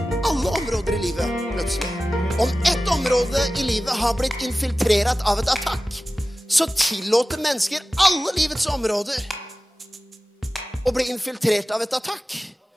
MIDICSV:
0, 0, Header, 1, 8, 480
1, 0, Start_track
1, 0, Key_signature, -2, "minor"
1, 0, Tempo, 625000
1, 909, Time_signature, 4, 2, 24, 8
1, 9360, End_track
2, 0, Start_track
2, 0, Title_t, "Kora"
2, 0, Program_c, 0, 46
2, 0, Note_on_c, 0, 65, 84
2, 0, Note_on_c, 0, 74, 105
2, 0, Note_on_c, 0, 77, 84
2, 85, Note_on_c, 0, 70, 73
2, 184, Note_off_c, 0, 74, 0
2, 187, Note_on_c, 0, 74, 81
2, 627, Note_off_c, 0, 65, 0
2, 664, Note_off_c, 0, 70, 0
2, 667, Note_on_c, 0, 70, 98
2, 712, Note_off_c, 0, 77, 0
2, 908, Note_on_c, 0, 65, 80
2, 1038, Note_off_c, 0, 74, 0
2, 1387, Note_off_c, 0, 65, 0
2, 1390, Note_on_c, 0, 65, 72
2, 1531, Note_on_c, 0, 79, 72
2, 1628, Note_off_c, 0, 70, 0
2, 1631, Note_on_c, 0, 70, 90
2, 1872, Note_on_c, 0, 74, 80
2, 2008, Note_on_c, 0, 77, 68
2, 2104, Note_off_c, 0, 74, 0
2, 2108, Note_on_c, 0, 74, 98
2, 2247, Note_off_c, 0, 79, 0
2, 2552, Note_off_c, 0, 65, 0
2, 2587, Note_off_c, 0, 70, 0
2, 2590, Note_on_c, 0, 70, 97
2, 2775, Note_off_c, 0, 77, 0
2, 2958, Note_off_c, 0, 74, 0
2, 3568, Note_off_c, 0, 70, 0
2, 9360, End_track
3, 0, Start_track
3, 0, Title_t, "Singing bowl"
3, 0, Program_c, 1, 14
3, 908, Note_on_c, 1, 67, 72
3, 909, Note_on_c, 1, 55, 75
3, 4759, Note_off_c, 1, 67, 0
3, 4760, Note_off_c, 1, 55, 0
3, 9360, End_track
4, 0, Start_track
4, 0, Title_t, "Clean electric guitar"
4, 0, Program_c, 2, 27
4, 0, Note_on_c, 2, 53, 94
4, 0, Note_on_c, 2, 58, 81
4, 0, Note_on_c, 2, 62, 83
4, 0, Note_on_c, 2, 70, 101
4, 876, Note_off_c, 2, 53, 0
4, 881, Note_off_c, 2, 58, 0
4, 886, Note_off_c, 2, 62, 0
4, 891, Note_off_c, 2, 70, 0
4, 9360, End_track
5, 0, Start_track
5, 0, Title_t, "Cello"
5, 0, Program_c, 3, 42
5, 0, Note_on_c, 3, 53, 102
5, 436, Note_off_c, 3, 53, 0
5, 923, Note_on_c, 3, 58, 104
5, 1156, Note_on_c, 3, 55, 92
5, 1168, Note_off_c, 3, 58, 0
5, 1395, Note_on_c, 3, 53, 96
5, 1406, Note_off_c, 3, 55, 0
5, 1639, Note_on_c, 3, 55, 93
5, 1650, Note_off_c, 3, 53, 0
5, 1877, Note_on_c, 3, 53, 100
5, 1888, Note_off_c, 3, 55, 0
5, 2582, Note_off_c, 3, 53, 0
5, 2586, Note_on_c, 3, 53, 76
5, 2810, Note_off_c, 3, 53, 0
5, 9360, End_track
6, 0, Start_track
6, 0, Title_t, "Sub bass"
6, 0, Program_c, 4, 38
6, 81, Note_on_c, 4, 31, 92
6, 370, Note_off_c, 4, 31, 0
6, 427, Note_on_c, 4, 26, 95
6, 731, Note_off_c, 4, 26, 0
6, 812, Note_on_c, 4, 31, 96
6, 876, Note_off_c, 4, 31, 0
6, 1150, Note_on_c, 4, 31, 101
6, 1452, Note_off_c, 4, 31, 0
6, 1532, Note_on_c, 4, 38, 88
6, 2012, Note_on_c, 4, 31, 98
6, 2023, Note_off_c, 4, 38, 0
6, 2295, Note_off_c, 4, 31, 0
6, 2352, Note_on_c, 4, 31, 77
6, 2653, Note_off_c, 4, 31, 0
6, 2731, Note_on_c, 4, 26, 95
6, 2796, Note_off_c, 4, 26, 0
6, 3069, Note_on_c, 4, 31, 100
6, 3372, Note_off_c, 4, 31, 0
6, 3452, Note_on_c, 4, 38, 90
6, 3929, Note_on_c, 4, 31, 91
6, 3940, Note_off_c, 4, 38, 0
6, 4214, Note_off_c, 4, 31, 0
6, 4266, Note_on_c, 4, 31, 82
6, 4570, Note_off_c, 4, 31, 0
6, 4647, Note_on_c, 4, 26, 96
6, 4714, Note_off_c, 4, 26, 0
6, 9360, End_track
7, 0, Start_track
7, 0, Title_t, "Cajon"
7, 569, Note_on_c, 9, 36, 77
7, 570, Note_on_c, 9, 38, 57
7, 646, Note_off_c, 9, 36, 0
7, 647, Note_off_c, 9, 38, 0
7, 1768, Note_on_c, 9, 36, 80
7, 1771, Note_on_c, 9, 38, 88
7, 1845, Note_off_c, 9, 36, 0
7, 1848, Note_off_c, 9, 38, 0
7, 2725, Note_on_c, 9, 38, 58
7, 2730, Note_on_c, 9, 36, 74
7, 2802, Note_off_c, 9, 38, 0
7, 2806, Note_off_c, 9, 36, 0
7, 3696, Note_on_c, 9, 38, 90
7, 3773, Note_off_c, 9, 38, 0
7, 4408, Note_on_c, 9, 38, 63
7, 4409, Note_on_c, 9, 36, 64
7, 4484, Note_off_c, 9, 38, 0
7, 4486, Note_off_c, 9, 36, 0
7, 5610, Note_on_c, 9, 36, 84
7, 5610, Note_on_c, 9, 38, 77
7, 5687, Note_off_c, 9, 36, 0
7, 5687, Note_off_c, 9, 38, 0
7, 6568, Note_on_c, 9, 38, 62
7, 6569, Note_on_c, 9, 36, 77
7, 6645, Note_off_c, 9, 36, 0
7, 6645, Note_off_c, 9, 38, 0
7, 9360, End_track
8, 0, Start_track
8, 0, Title_t, "Drums"
8, 89, Note_on_c, 9, 69, 33
8, 166, Note_off_c, 9, 69, 0
8, 325, Note_on_c, 9, 45, 81
8, 325, Note_on_c, 9, 46, 59
8, 327, Note_on_c, 9, 36, 101
8, 332, Note_on_c, 9, 69, 64
8, 402, Note_off_c, 9, 45, 0
8, 402, Note_off_c, 9, 46, 0
8, 404, Note_off_c, 9, 36, 0
8, 409, Note_off_c, 9, 69, 0
8, 427, Note_on_c, 9, 26, 101
8, 427, Note_on_c, 9, 46, 47
8, 433, Note_on_c, 9, 69, 55
8, 503, Note_off_c, 9, 26, 0
8, 503, Note_off_c, 9, 46, 0
8, 510, Note_off_c, 9, 69, 0
8, 569, Note_on_c, 9, 36, 101
8, 575, Note_on_c, 9, 69, 34
8, 646, Note_off_c, 9, 36, 0
8, 652, Note_off_c, 9, 69, 0
8, 670, Note_on_c, 9, 45, 83
8, 671, Note_on_c, 9, 36, 62
8, 746, Note_off_c, 9, 45, 0
8, 748, Note_off_c, 9, 36, 0
8, 810, Note_on_c, 9, 46, 66
8, 817, Note_on_c, 9, 69, 71
8, 887, Note_off_c, 9, 46, 0
8, 893, Note_off_c, 9, 69, 0
8, 913, Note_on_c, 9, 36, 119
8, 921, Note_on_c, 9, 69, 56
8, 990, Note_off_c, 9, 36, 0
8, 998, Note_off_c, 9, 69, 0
8, 1060, Note_on_c, 9, 69, 31
8, 1136, Note_off_c, 9, 69, 0
8, 1292, Note_on_c, 9, 36, 60
8, 1300, Note_on_c, 9, 69, 69
8, 1369, Note_off_c, 9, 36, 0
8, 1377, Note_off_c, 9, 69, 0
8, 1393, Note_on_c, 9, 26, 103
8, 1400, Note_on_c, 9, 69, 53
8, 1470, Note_off_c, 9, 26, 0
8, 1477, Note_off_c, 9, 69, 0
8, 1542, Note_on_c, 9, 69, 34
8, 1618, Note_off_c, 9, 69, 0
8, 1779, Note_on_c, 9, 69, 68
8, 1856, Note_off_c, 9, 69, 0
8, 1878, Note_on_c, 9, 69, 52
8, 1955, Note_off_c, 9, 69, 0
8, 2014, Note_on_c, 9, 69, 30
8, 2091, Note_off_c, 9, 69, 0
8, 2250, Note_on_c, 9, 36, 103
8, 2254, Note_on_c, 9, 69, 66
8, 2327, Note_off_c, 9, 36, 0
8, 2331, Note_off_c, 9, 69, 0
8, 2350, Note_on_c, 9, 26, 91
8, 2357, Note_on_c, 9, 69, 52
8, 2427, Note_off_c, 9, 26, 0
8, 2434, Note_off_c, 9, 69, 0
8, 2495, Note_on_c, 9, 69, 32
8, 2571, Note_off_c, 9, 69, 0
8, 2591, Note_on_c, 9, 36, 105
8, 2668, Note_off_c, 9, 36, 0
8, 2735, Note_on_c, 9, 69, 64
8, 2812, Note_off_c, 9, 69, 0
8, 2830, Note_on_c, 9, 36, 117
8, 2837, Note_on_c, 9, 69, 54
8, 2907, Note_off_c, 9, 36, 0
8, 2914, Note_off_c, 9, 69, 0
8, 2975, Note_on_c, 9, 69, 34
8, 3051, Note_off_c, 9, 69, 0
8, 3208, Note_on_c, 9, 36, 59
8, 3216, Note_on_c, 9, 69, 69
8, 3285, Note_off_c, 9, 36, 0
8, 3293, Note_off_c, 9, 69, 0
8, 3310, Note_on_c, 9, 26, 96
8, 3317, Note_on_c, 9, 69, 53
8, 3387, Note_off_c, 9, 26, 0
8, 3394, Note_off_c, 9, 69, 0
8, 3459, Note_on_c, 9, 69, 33
8, 3536, Note_off_c, 9, 69, 0
8, 3695, Note_on_c, 9, 69, 70
8, 3771, Note_off_c, 9, 69, 0
8, 3799, Note_on_c, 9, 69, 49
8, 3876, Note_off_c, 9, 69, 0
8, 3936, Note_on_c, 9, 69, 33
8, 4012, Note_off_c, 9, 69, 0
8, 4167, Note_on_c, 9, 36, 106
8, 4172, Note_on_c, 9, 69, 65
8, 4244, Note_off_c, 9, 36, 0
8, 4249, Note_off_c, 9, 69, 0
8, 4268, Note_on_c, 9, 26, 97
8, 4275, Note_on_c, 9, 69, 49
8, 4345, Note_off_c, 9, 26, 0
8, 4352, Note_off_c, 9, 69, 0
8, 4407, Note_on_c, 9, 36, 102
8, 4416, Note_on_c, 9, 69, 32
8, 4484, Note_off_c, 9, 36, 0
8, 4493, Note_off_c, 9, 69, 0
8, 4508, Note_on_c, 9, 36, 58
8, 4585, Note_off_c, 9, 36, 0
8, 4657, Note_on_c, 9, 69, 65
8, 4734, Note_off_c, 9, 69, 0
8, 4748, Note_on_c, 9, 36, 121
8, 4757, Note_on_c, 9, 69, 51
8, 4824, Note_off_c, 9, 36, 0
8, 4834, Note_off_c, 9, 69, 0
8, 4895, Note_on_c, 9, 69, 31
8, 4972, Note_off_c, 9, 69, 0
8, 5128, Note_on_c, 9, 36, 59
8, 5135, Note_on_c, 9, 69, 65
8, 5205, Note_off_c, 9, 36, 0
8, 5212, Note_off_c, 9, 69, 0
8, 5229, Note_on_c, 9, 26, 97
8, 5236, Note_on_c, 9, 69, 55
8, 5306, Note_off_c, 9, 26, 0
8, 5313, Note_off_c, 9, 69, 0
8, 5374, Note_on_c, 9, 69, 33
8, 5450, Note_off_c, 9, 69, 0
8, 5614, Note_on_c, 9, 69, 69
8, 5691, Note_off_c, 9, 69, 0
8, 5717, Note_on_c, 9, 69, 49
8, 5794, Note_off_c, 9, 69, 0
8, 5856, Note_on_c, 9, 69, 30
8, 5933, Note_off_c, 9, 69, 0
8, 6089, Note_on_c, 9, 36, 95
8, 6096, Note_on_c, 9, 69, 64
8, 6166, Note_off_c, 9, 36, 0
8, 6173, Note_off_c, 9, 69, 0
8, 6186, Note_on_c, 9, 26, 93
8, 6193, Note_on_c, 9, 69, 55
8, 6263, Note_off_c, 9, 26, 0
8, 6269, Note_off_c, 9, 69, 0
8, 6336, Note_on_c, 9, 69, 31
8, 6412, Note_off_c, 9, 69, 0
8, 6429, Note_on_c, 9, 36, 95
8, 6506, Note_off_c, 9, 36, 0
8, 6574, Note_on_c, 9, 69, 67
8, 6650, Note_off_c, 9, 69, 0
8, 6670, Note_on_c, 9, 36, 113
8, 6675, Note_on_c, 9, 69, 51
8, 6746, Note_off_c, 9, 36, 0
8, 6752, Note_off_c, 9, 69, 0
8, 6816, Note_on_c, 9, 69, 31
8, 6893, Note_off_c, 9, 69, 0
8, 7048, Note_on_c, 9, 36, 54
8, 7054, Note_on_c, 9, 69, 69
8, 7125, Note_off_c, 9, 36, 0
8, 7131, Note_off_c, 9, 69, 0
8, 7146, Note_on_c, 9, 26, 91
8, 7153, Note_on_c, 9, 69, 53
8, 7223, Note_off_c, 9, 26, 0
8, 7230, Note_off_c, 9, 69, 0
8, 7291, Note_on_c, 9, 69, 31
8, 7368, Note_off_c, 9, 69, 0
8, 7528, Note_on_c, 9, 69, 64
8, 7605, Note_off_c, 9, 69, 0
8, 7628, Note_on_c, 9, 69, 50
8, 7705, Note_off_c, 9, 69, 0
8, 7774, Note_on_c, 9, 69, 29
8, 7850, Note_off_c, 9, 69, 0
8, 8007, Note_on_c, 9, 36, 95
8, 8015, Note_on_c, 9, 69, 63
8, 8084, Note_off_c, 9, 36, 0
8, 8091, Note_off_c, 9, 69, 0
8, 8107, Note_on_c, 9, 26, 84
8, 8114, Note_on_c, 9, 69, 52
8, 8184, Note_off_c, 9, 26, 0
8, 8191, Note_off_c, 9, 69, 0
8, 8247, Note_on_c, 9, 36, 94
8, 8258, Note_on_c, 9, 69, 30
8, 8324, Note_off_c, 9, 36, 0
8, 8334, Note_off_c, 9, 69, 0
8, 8349, Note_on_c, 9, 36, 57
8, 8425, Note_off_c, 9, 36, 0
8, 8494, Note_on_c, 9, 69, 59
8, 8570, Note_off_c, 9, 69, 0
8, 9360, End_track
0, 0, End_of_file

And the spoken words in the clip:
alle områder i livet plutselig. Om ett område i livet har blitt infiltrert av et attakk, så tillater mennesker alle livets områder å bli infiltrert av et attakk.